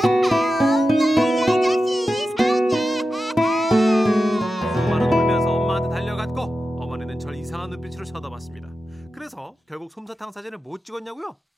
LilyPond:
\new Staff \with { instrumentName = "Nylon-string guitar" } { \time 4/4 \key e \major \tempo 4 = 43 << { fis'16 e'8 dis'16 e'16 fis'8 gis'16 fis'16 dis'8 e'16 fis'4 | <e, b, gis b e'>1 | } \\ { b8 cis'8 b4 b4 a16 gis16 fis16 e16 | r1 | } >> }